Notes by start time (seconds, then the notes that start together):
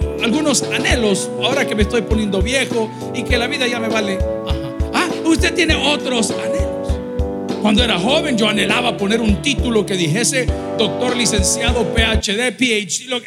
Already playing: D3 F#3 C#4 D4 E4 A4 C#5
0.01 D2, kick, closed hi-hat
0.18 snare, closed hi-hat
0.32 A4, snare
0.48 snare
0.61 A2, snare
0.79 snare
0.88 B2 A3 B3 D4 F#4 B4, kick, closed hi-hat
0.92 F#4 B4
1.22 closed hi-hat
1.38 B2
1.50 B2 C#3 A3 F#4 C#5, snare, closed hi-hat
1.81 B2 A3 D4 F#4, kick, closed hi-hat
2.10 B2 A3 D4 F#4 B4, kick, closed hi-hat
2.41 kick, closed hi-hat
2.57 snare, closed hi-hat
2.70 A4, snare, closed hi-hat
3.01 G2, closed hi-hat
3.28 A2 G3 C#4 E4 G4 C#5, kick, closed hi-hat
3.33 A4
3.60 closed hi-hat
3.76 A2
3.90 G2 A2 G3 C#4 E4, snare, closed hi-hat
4.20 A2, kick, closed hi-hat
4.50 A2 C#4 E4, kick, closed hi-hat
4.80 A2 B4, kick, closed hi-hat
4.97 snare, closed hi-hat
5.09 A4, snare, closed hi-hat
5.39 F#2 A4, kick, closed hi-hat
5.67 G2 F#3 G3 B3 D4 F#4, kick, closed hi-hat
5.71 D4 B4
5.99 closed hi-hat
6.16 G2
6.29 G2 A2 F#3 B3 D4 C#5, snare, closed hi-hat
6.58 G2 F#3 B3 D4, kick, closed hi-hat
6.88 G2 F#3 B3 D4 B4, kick, closed hi-hat
7.19 G2, kick, closed hi-hat
7.49 A4, snare, closed hi-hat
7.76 D2 F#3 D4 E4, kick, closed hi-hat
7.81 D3 E5
8.08 D2 D5, closed hi-hat
8.39 closed hi-hat
8.55 D2
8.69 E2, snare, closed hi-hat
8.98 E2 F#3 E4, closed hi-hat
9.28 D3 F#3 E4, kick, closed hi-hat
9.57 D2 F#3 D4 E4 D5, kick, closed hi-hat
9.75 closed hi-hat
10.48 G2 G3 B3 F#4 A4 D5, kick, ride
10.79 ride
11.07 G3 B3 F#4 A4 C#5, snare, ride
11.38 A2, kick, ride
11.67 G3 B3 F#4 A4 B4, kick, ride
11.98 kick, ride
12.15 kick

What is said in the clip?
Algunos anhelos, ahora que me estoy poniendo viejo y que la vida ya me vale. Ajá. Ah, usted tiene otros anhelos. Cuando era joven yo anhelaba poner un título que dijese doctor licenciado, PhD, PhD.